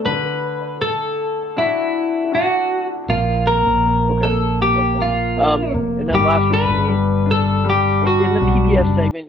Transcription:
0.05 D3 B4
0.82 A4
1.56 D4 E4 F#4
2.32 D4 E4 F#4
3.09 A#1 A#3 F4
3.46 A#3 A#4
3.65 A#1
3.85 A#3
4.23 A#3 A4
4.61 A#3 G4
4.99 A#3 F4
5.37 A#3
5.74 F1 A#3
6.12 G1 G3 G4
6.50 D4 B4
6.69 G1
6.87 G3
7.26 D4
7.31 A4
7.64 G3
7.70 G4
8.02 D4
8.07 F#4
8.40 B1 G3
8.77 F#1 D4

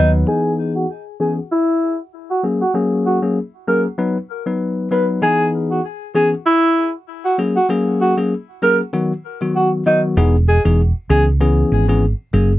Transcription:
Already playing: D#2 F#3 B3 D#4 B4
0.27 E3 B3 D#4 G#4
0.76 F#4
1.20 E3 B3 C#4 G#4
1.52 E4
2.31 F#4
2.43 F#3 A#3 C#4 G#4
2.61 F#4
2.74 F#3 A#3 C#4 G#4
3.06 F#4
3.22 F#3 A#3 C#4 G#4
3.67 F#3 A#3 C#4 G#4 A#4
3.98 F#3 B3 D#4 B4
4.46 F#3 B3 D#4 B4
4.91 F#3 B3 D#4 B4
5.22 E3 B3 D#4 G#4
5.71 F#4
6.15 E3 B3 C#4 G#4
6.46 E4
7.25 F#4
7.38 F#3 A#3 C#4 G#4
7.56 F#4
7.69 F#3 A#3 C#4 G#4
8.01 F#4
8.17 F#3 A#3 C#4 G#4
8.62 F#3 A#3 C#4 G#4 A#4
8.93 D#3 F#3 B3 F#4
9.41 D#3 F#3 B3 F#4
9.56 F#4
9.86 D#3 F#3 B3 D#4 F#4
10.17 E1 E3 B3 D#4 G#4
10.49 G#4
10.65 E1 E3 B3 D#4 G#4
11.10 C#2 E3 B3 C#4 G#4
11.40 E3 B3 C#4 G#4
11.72 G#1
11.89 E3 B3 C#4 G#4
12.33 F#1 F#3 A#3 C#4 G#4

